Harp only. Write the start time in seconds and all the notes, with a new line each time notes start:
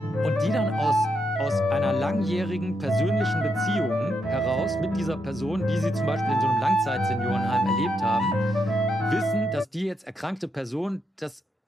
Already playing: A2 C4 D4 E4
0.00 E3
0.13 A2
0.45 A3 C4 E4
0.81 A3 C4 E4
1.51 G2
1.84 G3 B3 D4
2.17 G3 B3 D4
2.86 A2
3.20 A3 C4 E4
3.54 A3 C4 E4
4.22 E2
4.56 G3 B3 E4
4.91 G3 B3 E4
5.60 A2
5.93 A3 C4 E4
6.24 A3 C4
6.29 E4
6.95 G2
7.27 G3 B3 D4
7.62 G3 B3 D4
8.31 A2
8.66 A3 C4 E4
8.99 A3 C4 E4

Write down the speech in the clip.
Und die dann aus aus einer langjährigen persönlichen Beziehung heraus mit dieser Person, die sie zum Beispiel in so einem Langzeitseniorenheim erlebt haben, wissen, dass die jetzt erkrankte Person das